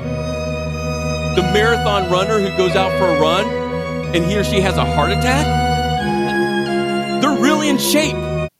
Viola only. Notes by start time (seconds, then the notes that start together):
0.04 B3
0.72 B3
1.38 B3
2.05 B3
3.38 B3
4.06 B3
5.36 B3
6.01 F4
6.69 F4
7.34 F4
8.03 F#4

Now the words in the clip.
The marathon runner who goes out for a run and he or she has a heart attack. Like, they're really in shape